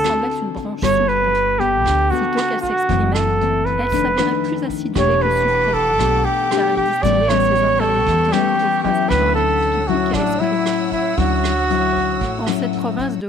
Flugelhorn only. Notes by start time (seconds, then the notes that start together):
Already playing: A4
0.83 C#5
1.08 B4
1.59 G4
2.11 F#4
2.61 F#4
3.13 A4
3.65 B4
4.97 C#5
5.22 B4
5.74 A4
6.25 G4
6.77 G4
7.03 D5
7.29 C#5
7.80 A4
8.33 G4
8.83 G4
9.09 B4
9.35 A4
9.87 F#4
10.14 D4
10.40 E4
10.93 E4
11.18 F#4